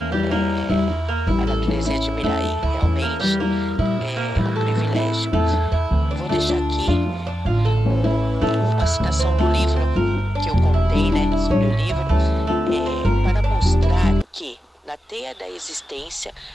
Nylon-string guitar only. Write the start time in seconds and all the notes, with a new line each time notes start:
Already playing: E3 A3 C#4 E4
0.13 E3 G3 E4
0.32 G3 E4
0.70 G3 E4
0.90 muted nylon-string guitar stroke
1.28 E3 G3 E4
1.66 E3 A3 C#4 E4
1.86 A3 C#4 E4
2.24 A3 C#4 E4
2.44 muted nylon-string guitar stroke
2.83 E3 A3 C#4 E4
3.22 E3 G3 E4
3.41 G3 E4
3.79 G3 E4
3.98 muted nylon-string guitar stroke
4.37 E3 G3 E4
4.76 E3 A3 C4 E4
4.95 A3 C4 E4
5.32 A3 C4 E4
5.52 muted nylon-string guitar stroke
5.91 E3 A3 C4 E4
6.30 D3 A3 D4 F4
6.49 A3 D4 F4
6.88 A3 D4 F4
7.07 muted nylon-string guitar stroke
7.46 D3 A3 D4 F4
7.85 E3 A3 C#4 E4
8.04 A3 C#4 E4
8.42 A3 C#4 E4
8.62 muted nylon-string guitar stroke
9.00 E3 A3 C#4 E4
9.39 D3 A3 C4 F4
9.58 A3 C4 F4
9.97 A3 C4 F4
10.16 muted nylon-string guitar stroke
10.54 F3 A#3 D4 G4
10.93 D3 G3 D4 E4
11.12 G3 D4 E4
11.52 G3 D4 E4
11.70 muted nylon-string guitar stroke
12.10 E3 G3 C#4 E4
12.48 D3 A3 C4 F4
12.67 A3 C4 F4
13.06 A3 C4 F4
13.25 muted nylon-string guitar stroke
13.64 F3 A#3 D4 G4
14.02 D3 G3 D4 E4